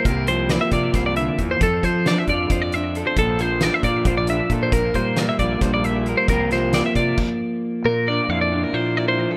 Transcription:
<<
  \new Staff \with { instrumentName = "Clean electric guitar" } { \time 7/8 \key bes \lydian \tempo 4 = 135 bes'8 c''8 d''16 e''16 d''8 c''16 d''16 e''8 r16 c''16 | a'8 c''8 d''16 e''16 d''8 c''16 d''16 e''8 r16 c''16 | a'8 c''8 d''16 e''16 d''8 c''16 d''16 e''8 r16 c''16 | bes'8 c''8 d''16 e''16 d''8 c''16 d''16 e''8 r16 c''16 |
bes'8 c''8 d''16 e''16 d''8 r4. | bes'8 d''8 f''16 d''8 bes'16 c''8 d''16 c''8 a'16 | }
  \new Staff \with { instrumentName = "Clean electric guitar" } { \time 7/8 \key bes \lydian << { <bes g'>4 bes8 f'2 | a'4 d'8 f'4 d'8 a'8 | a'4 d'8 f'4 d'8 a'8 | bes'4 bes8 f'4 bes8 bes'8 |
<f bes f' g'>4 bes8 f'8 r4. | r8 d'8 e'8 d'4 e'4 | } \\ { c8 f4. c8 d8 e8 | f,8 f4. f4. | bes,8 f4. f4. | bes,8 g4. g4. |
c8 f2. | bes,2 f4 f8 | } >> }
  \new Staff \with { instrumentName = "Fingered electric bass" } { \clef bass \time 7/8 \key bes \lydian c,4. c8 c,4 e,8 | f,8 f4 f,8 f,4. | bes,,4. bes,8 bes,,4 bes,8 | bes,,8 bes,4 bes,,8 bes,,4. |
c,4. c8 r4. | bes,4 f,4 bes,4. | }
  \new DrumStaff \with { instrumentName = "Drums" } \drummode { \time 7/8 <hh bd>8 hh8 <hh sn>8 <hh bd>8 <hh bd sn>8 hh8 <hh bd>8 | <hh bd>8 <hh bd>8 <hh sn>8 <hh bd>8 <hh bd>8 hh8 hh8 | <hh bd>8 hh8 <hh sn>8 <hh bd>8 <hh bd>8 hh8 <hh bd>8 | <hh bd>8 <hh bd>8 <hh sn>8 <hh bd>8 <hh bd sn>8 hh8 hh8 |
<hh bd>8 <hh sn>8 <hh sn>8 <hh bd>8 <cymc bd>4. | r4 r4 r4. | }
>>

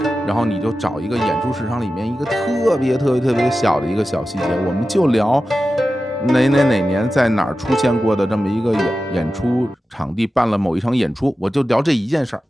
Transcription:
<<
  \new Staff \with { instrumentName = "Lute" } { \time 3/4 \key d \phrygian \tempo 4 = 56 d'4 a'4 g'4 | f'4 ees'4 d'16 c'8 ees'16 | d'4 a'4 g'4 | }
  \new Staff \with { instrumentName = "Lute" } { \time 3/4 \key d \phrygian <fis, a>4 <fis, a d'>4 <g, bes d'>4 | <g, a c'>4 <g, a c'>2 | <fis, a c'>4 <fis, a c'>4 <g, g bes>4 | }
>>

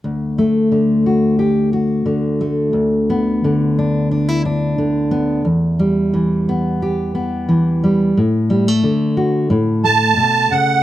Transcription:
<<
  \new Staff \with { instrumentName = "Accordion" } { \time 4/4 \key d \major \tempo 4 = 89 r1 | r1 | r1 | r2 r8 a''4 fis''8 | }
  \new Staff \with { instrumentName = "Steel-string acoustic guitar" } { \clef bass \time 4/4 \key d \major << { r8 a4 fis'8 g'8 fis'4 a8 | r8 b4 d'8 d'16 e'16 d'4 b8 | r8 g4 b8 g'8 b4 g8 | r8 g16 a8. fis'8 r8 a4. | } \\ { d,4 d2 d4 | d,4 d2 d4 | e,4 e2 e4 | a,4 d4 a,4 b,8 cis8 | } >> }
>>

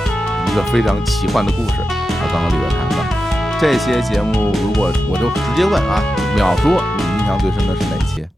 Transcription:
<<
  \new Staff \with { instrumentName = "Clean electric guitar" } { \time 4/4 \key a \lydian \tempo 4 = 147 gis'8 fis'8 e'8 gis'4 gis'4 a'8 | gis'8 fis'8 e'4. gis'8 fis'8 e'8 | gis'8 fis'8 gis'8 a'4 gis'4 gis'8 | gis'8 fis'8 e'4. gis'8 fis'8 e'8 |
gis'8 fis'8 e'8 gis'4 gis'4 a'8 | }
  \new Staff \with { instrumentName = "Trumpet" } { \time 4/4 \key a \lydian a'4 gis'4 r2 | r8 fis'8. gis'8. fis'4 gis'16 fis'16 e'8~ | e'2. r4 | r8 fis'8 gis'4 cis''4 b'4 |
a'4 gis'4 r2 | }
  \new Staff \with { instrumentName = "Fingered electric bass" } { \clef bass \time 4/4 \key a \lydian a,,4 a,,8 b,,8 a,,8 a,,8 a,,8 fis,,8 | e,,4 e,,8 fis,,8 e,,8 e,,8 e,,8 gis,,8 | a,,4 a,,8 b,,8 a,,8 a,,8 a,,8 b,,8 | cis,4 cis,8 dis,8 cis,8 cis,8 cis,8 gis,,8 |
a,,4 a,,8 b,,8 a,,8 a,,8 a,,8 fis,,8 | }
  \new DrumStaff \with { instrumentName = "Drums" } \drummode { \time 4/4 <hhp bd cymr>8 cymr8 <cymr sn>8 cymr8 <bd cymr>8 <bd cymr>8 <cymr sn>8 <hho bd cymr>8 | <hhp bd cymr>8 cymr8 <cymr sn>8 cymr8 <bd cymr>8 <bd cymr>8 <cymr sn>8 <hho bd cymr>8 | <hhp bd cymr>8 cymr8 <cymr sn>8 cymr8 <bd cymr>8 <bd cymr>8 <cymr sn>8 <hho bd cymr>8 | <hhp bd cymr>8 cymr8 <cymr sn>8 cymr8 <bd cymr>8 <bd cymr sn>8 <cymr sn>8 <hho bd cymr>8 |
<hhp bd cymr>8 cymr8 <cymr sn>8 cymr8 <bd cymr>8 <bd cymr sn>8 <cymr sn>8 <hho bd cymr>8 | }
>>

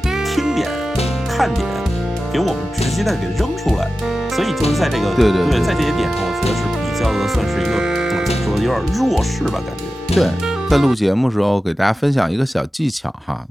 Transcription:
<<
  \new Staff \with { instrumentName = "Horn section" } { \time 12/8 \key g \minor \tempo 4. = 66 << { a''1.~ | a''1.~ | a''1. | } \\ { <a' f''>1. | <g' g''>1.~ | <g' g''>1. | } >> }
  \new Staff \with { instrumentName = "Tonewheel organ" } { \time 12/8 \key g \minor <d' f' a' bes'>1. | <fis bes' b' ees''>8 <f' a' bes' d''>1~ <f' a' bes' d''>4. | <d' f' a' bes'>1. | }
  \new Staff \with { instrumentName = "Tenor saxophone" } { \time 12/8 \key g \minor g'8 f'8 d'8 c'8 bes8 g8 f8 d4 r4. | r8 bes8 c'8 d'8 f'2. d'8 c'8 | f2. r2 bes'16 g'16 f'16 g'16 | }
  \new Staff \with { instrumentName = "Fingered electric bass" } { \clef bass \time 12/8 \key g \minor d,4. c,4. bes,,4. a,,4. | g,,4. a,,4. bes,,4. a,,4. | d,4. c,4. bes,,4. f,4. | }
  \new DrumStaff \with { instrumentName = "Drums" } \drummode { \time 12/8 <bd cymr>8 cymr8 cymr8 <cymr sn>8 cymr8 <bd cymr>8 <bd cymr sn>8 cymr8 cymr8 <cymr sn>8 cymr8 <bd cymr>8 | <bd cymr>8 cymr8 cymr8 <cymr sn>8 cymr8 <bd cymr>8 <bd cymr>8 cymr8 <cymr sn>8 <cymr sn>8 cymr8 <bd cymr>8 | <bd cymr>8 cymr8 cymr8 <cymr sn>8 cymr8 <bd cymr>8 <bd cymr sn>8 cymr8 cymr8 <cymr sn>8 cymr8 <bd cymr>8 | }
>>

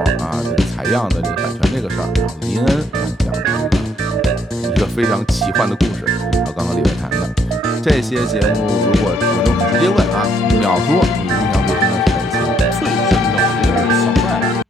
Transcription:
<<
  \new Staff \with { instrumentName = "String section" } { \time 4/4 \key bes \major \tempo 4 = 115 r1 | r1 | r1 | r1 |
<d' d''>2.~ <d' d''>8 <f' f''>8~ | <f' f''>4. <g' g''>2~ <g' g''>8 | <g' g''>2~ <g' g''>8 <a' a''>4 <g' g''>8 | }
  \new Staff \with { instrumentName = "Clean electric guitar" } { \time 4/4 \key bes \major <g' c'' d''>16 r8 <g' c'' d''>16 r8 <g' c'' d''>16 r8 <g' c'' f''>16 <g' c'' d''>16 r8. <bes f' a'>16 <bes f' a'>16 | <bes f' a'>16 r8 <bes f' a'>16 r8 <ees' a' d''>16 r8 <ees' a' ees''>16 <ees' a' d''>8 r8 <ees' a' d''>16 <ees' a' d''>16 | <g' c'' d''>16 r8 <g' c'' d''>16 r8 <g' c'' d''>16 r8 <g' c'' f''>16 <g' c'' d''>16 r8. <bes f' a'>16 <bes f' a'>16 | <bes f' a'>16 r8 <bes f' a'>16 r8 <ees' a' d''>16 r8 <ees' a' ees''>16 <ees' a' d''>16 r8. <ees' a' d''>16 <ees' a' d''>16 |
<g' c'' d''>16 r8 <g' c'' d''>16 r8 <g' c'' d''>16 r8 <g' c'' f''>16 <g' c'' d''>16 r8 <g' c'' d''>16 r8 | <bes f' a'>16 r8 <bes f' a'>16 r8 <ees' a' d''>16 r8 <ees' a' ees''>16 <ees' a' d''>16 r8. <ees' a' d''>16 <ees' a' d''>16 | <g' c'' d''>16 r8 <g' c'' d''>16 r8 <g' c'' d''>16 r8 <g' c'' f''>16 <g' c'' d''>16 r8. <bes f' a'>16 <bes f' a'>16 | }
  \new Staff \with { instrumentName = "String section" } { \clef bass \time 4/4 \key bes \major << { r1 | r1 | r1 | r1 |
<g bes>1~ | <g bes>4. a2~ a8 | <g bes>1 | } \\ { r1 | r1 | r1 | r1 |
d2.~ d8 f8~ | f4. ees2~ ees8 | d2.~ d8 f8 | } >> }
  \new Staff \with { instrumentName = "Fingered electric bass" } { \clef bass \time 4/4 \key bes \major bes,,8 bes,8 bes,,8 bes,8 bes,,8 bes,8 bes,,8 bes,,8~ | bes,,8 bes,8 bes,,8 bes,,8 bes,,8 bes,8 a,8 a,,8 | bes,,8 bes,8 bes,,8 bes,8 bes,,8 bes,8 bes,,8 bes,,8~ | bes,,8 bes,8 bes,,8 bes,,8 bes,,8 bes,8 a,8 a,,8 |
bes,,8 bes,8 bes,,8 bes,8 f,8 bes,8 bes,,8 bes,8~ | bes,8 bes,8 bes,,8 bes,,8 c,8 bes,8 bes,,8 bes,8 | bes,,8 bes,8 bes,,8 bes,8 f,8 bes,8 bes,,8 bes,8 | }
  \new DrumStaff \with { instrumentName = "Drums" } \drummode { \time 4/4 <hh bd>16 hh16 hho16 hh16 <bd sn>16 hh16 hho16 hh16 <hh bd>16 hh16 hho16 hh16 <bd sn>16 hh16 hho16 hh16 | <hh bd>16 hh16 hho16 hh16 <bd sn>16 hh16 hho16 hh16 <hh bd>16 hh16 hho16 hh16 <bd sn>16 hh16 hho16 hh16 | <hh bd>16 hh16 hho16 hh16 <bd sn>16 hh16 hho16 hh16 <hh bd>16 hh16 hho16 hh16 <bd sn>16 hh16 hho16 hh16 | <hh bd>16 hh16 hho16 hh16 <bd sn>16 hh16 hho16 hh16 <hh bd>16 hh16 hho16 hh16 <bd sn>16 hh16 hho16 hh16 |
<hh bd>16 hh16 hho16 hh16 <bd sn>16 hh16 hho16 hh16 <hh bd>16 hh16 hho16 hh16 <bd sn>16 hh16 hho16 hh16 | <hh bd>16 hh16 hho16 hh16 <bd sn>16 hh16 hho16 hh16 <hh bd>16 hh16 hho16 hh16 <bd sn>16 hh16 hho16 hh16 | <hh bd>16 hh16 hho16 hh16 <bd sn>16 hh16 hho16 hh16 <hh bd>16 hh16 hho16 hh16 <bd sn>16 hh16 hho16 hh16 | }
>>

